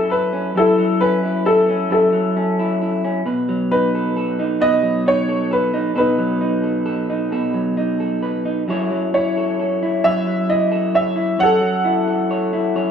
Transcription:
Already playing: F#2 F#3 C#4 E4 A4
0.10 A4 B4
0.33 C#4
0.55 F#2 E4 A4
0.78 F#3
1.01 C#4 B4
1.23 E4
1.45 E4 A4
1.69 C#4
1.90 F#2 E4 A4
2.13 F#3
2.37 C#4
2.59 E4
2.81 E4
3.04 C#4
3.26 B2 B4
3.49 F#3
3.71 D#4 B4
3.95 A4
4.17 A4
4.39 D#4
4.61 B2 B4 D#5
4.83 F#3
5.06 D#4 C#5
5.29 A4
5.51 A4 B4
5.74 D#4
5.95 B2 A4 B4
6.00 D#4
6.18 F#3
6.41 D#4
6.63 A4
6.86 A4
7.10 D#4
7.32 B2 A4
7.54 F#3
7.77 D#4
8.00 A4
8.23 B4
8.45 D#4
8.68 F#2 F#3 E4 A4 C#5
8.91 F#3
9.14 E4 C#5
9.37 A4
9.60 A4
9.83 E4
10.04 F#2 C#5 E5
10.27 F#3
10.49 E4 D#5
10.72 A4
10.94 C#5 E5
11.16 E4
11.39 F#2 C#5 F#5
11.43 A4
11.61 F#3
11.84 E4
12.08 A4
12.31 C#5
12.53 E4
12.75 F#2 C#5

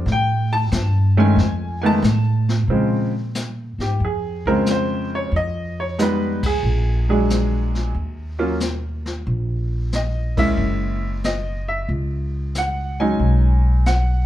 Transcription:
0.06 A2, brush sweep, snare
0.12 G5
0.53 A5
0.72 G2, snare, hi-hat pedal
1.17 D#3 G#3 A3 C#4 G#5
1.36 F2, brush sweep, snare
1.82 D#3 G#3 A3 B3 G#5
1.86 A5
2.02 A2, snare, hi-hat pedal
2.49 snare
2.68 A#2 C#3 F3 G#3 C4, brush sweep
3.35 snare, hi-hat pedal
3.78 G#2 G4, snare
4.00 F2, brush sweep
4.05 G#4
4.46 C#3 F3 G#3 C4 A#4, kick
4.66 snare, hi-hat pedal
4.71 C5
5.15 C#5
5.32 F2, brush sweep
5.36 D#5
5.80 C#5
5.98 G3 G#3 B3 D#4 B4, snare, hi-hat pedal
6.43 G#4, kick, ride
6.63 A#1, brush sweep
7.09 F#3 G#3 D4 G#4
7.30 snare, hi-hat pedal
7.75 snare
7.94 D#2, brush sweep
8.39 F#3 A#3 C#4 F4
8.60 snare, hi-hat pedal
9.06 snare
9.27 A#1, brush sweep
9.92 D#5, snare, hi-hat pedal
10.37 G#3 A#3 C#4 E4 E5, kick, ride
10.57 F#1, brush sweep
11.24 D#5, snare, hi-hat pedal
11.68 E5
11.89 C#2, brush sweep
12.55 F#5, snare, hi-hat pedal
13.00 F#3 G#3 C#4 D#4 G#5
13.20 B1, brush sweep
13.86 F#5, snare, hi-hat pedal

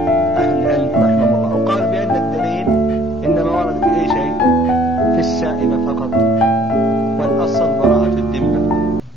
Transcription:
Already playing: F2 D4 F4 A4 F5 G5 A5
0.07 E5
0.37 D4 F4 A4 F5
0.65 D5
0.94 A2 C#5 E5
1.22 D5
1.51 C#4 E4 A4 C#5
1.80 E5
2.10 C#4 E4 A4 G5
2.39 F5
2.67 D2 A4 E5
3.25 D4 E4 F4 D5
3.53 F5
3.82 D4 E4 F4 G5
4.10 A5
4.40 E2 B4 G#5
4.69 F#5
4.98 G#3 G#4 E5
5.03 B3 E4
5.60 G#3 B3 E4
6.12 A2 C#5 E5
6.41 G5
6.70 A3 C#4 G4 E5
7.24 A3 G4 C#5
7.28 C#4
7.54 E5
7.83 D2 F4 D5
8.41 F3 A3 D4
8.71 A5

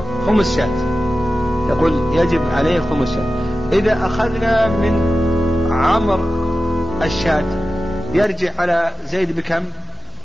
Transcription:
0.03 D#1 D#2 A3 B3 F#4 B4
2.31 D#5
4.58 E1 E2 G#3 B3 E4 C#5
5.71 B4
6.86 A1 A2 F#3 C#4 F#4 A4
8.02 B1 B2 F#3 B3 D#4 F#4

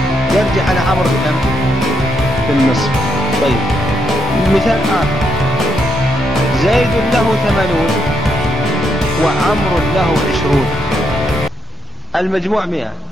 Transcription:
Already playing: C3 G3 C4 E4
0.10 C2 E4 E5
0.29 C2 C3 G3 C4, snare, open hi-hat
0.48 C2 C3 G3 C4 E4 G4 G5, kick
0.67 A1 C3 G3 C4 F#4 F#5, kick, open hi-hat
0.86 C2 E4 E5, kick
1.05 C2 C3 G3 C4, snare, open hi-hat
1.23 C3 G3 C4 E4
1.43 C2 C3 G3 C4 G4 G5, kick, open hi-hat
1.61 C2 F#4 F#5
1.80 G1 C3 G3 C4, snare, open hi-hat
1.99 C3 G3 C4 E4 E5, kick
2.18 C2 C3 G3 C4, kick, open hi-hat
2.38 A2, kick
2.55 G1 C3 G3 C4, snare
2.74 F#1 C3 G3 C4 G4 G5, snare
2.94 G1 G2 D3 G3 B3 D4, kick, open hi-hat, crash
3.12 G1 A4 A5
3.32 G1 G2 D3 G3, snare, open hi-hat
3.51 G1 G2 D3 G3 G4 G5, kick
3.70 E1 G2 D3 G3 B3 D4, kick, open hi-hat
3.89 G1, kick
4.08 G1 G2 D3 G3 G4 G5, snare, open hi-hat
4.27 C2 G2 D3 G3 E4 E5
4.45 D2 D3 F#3 A3 D4, kick, open hi-hat
4.64 D2
4.83 A1 D3 A3 D4 D5, snare, open hi-hat
5.02 D3 A3 D4, kick
5.21 D2 D3 F#3 A3 D4 F#4 F#5, kick, open hi-hat
5.40 C3, kick
5.59 A1 D3 A3 D4, snare, open hi-hat
5.77 C2 C3 G3 C4 E4 E5, kick, crash
5.97 C2 C3 G3 C4
6.16 C2 D4 D5
6.35 C2 C3 G3 C4, snare, open hi-hat
6.54 C2 C3 G3 C4 E4 F#4 F#5, kick
6.73 A1 C3 G3 C4 E4 E5, kick, open hi-hat
6.92 C2, kick
7.11 C2 C3 G3 C4, snare, open hi-hat
7.31 C3 G3 C4
7.49 D2 D3 F#3 A3 D4 D5, kick, open hi-hat
7.69 D2
7.88 A1 D3 A3 D4, snare, open hi-hat
8.06 D3 A3 D4, kick
8.25 D2 D3 F#3 A3 D4, kick, open hi-hat
8.44 C3, kick
8.63 A1 D3 A3 D4, snare
8.82 D2 D3 A3 D4, snare
9.01 D2 D3 F#3 A3 D4 A4, kick, crash
9.20 D2 D3 A3 D4 F#4
9.39 D2 D3 A3 D4 A4, snare, open hi-hat
9.58 D3 F#3 A3 D4, kick
9.76 D2 D3 A3 D4 F#4, kick, open hi-hat
9.96 D2 D3 A3 D4
10.15 D2 D3 F#3 A3 D4, snare, open hi-hat
10.34 D2 D3 A3 D4, kick
10.52 D2 D3 F#3 A3 D4, kick, open hi-hat
10.71 D2 D3 A3 D4
10.91 D2 D3 A3 D4 C5 E5, snare, open hi-hat
11.09 D3 F#3 A3 D4 C5 E5, kick
11.29 D2 D3 A3 D4 C5 E5, kick, open hi-hat

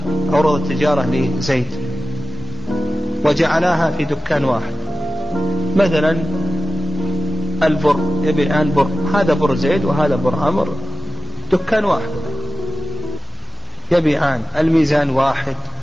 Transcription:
0.04 F#3 C#4 D#4 F4 A#4
1.03 F#3 C#4 D#4 F4
1.07 A#4
1.68 G3 C4 D4 E4
1.72 A#4
2.67 G#3 B3 D#4 F4 B4
3.55 C#5 A#5
3.69 B4 G#5
3.88 D#5
4.32 G#3 B3 D4 F4 A#4
4.67 F4 D5
4.87 G#4 F5
5.01 G#4 F5
5.20 F4 D5
5.31 F#3 C#4 D#4 F4 A#4
6.30 F#3 C#4 D#4 F4 C#5
6.96 F#3 C#4 D#4 F4
7.00 A#4
7.95 F#3 C#4 D#4 F4 A#4
8.93 F3 C#4 D#4 F4 A#4
9.00 F#3
9.59 F#3 C#4 D#4 F4
9.63 C#5
10.59 D#3 C#4 F#4
11.60 C#5
11.91 C3 A#3 E4 A#4
12.25 G4
12.59 F#4
13.03 E4

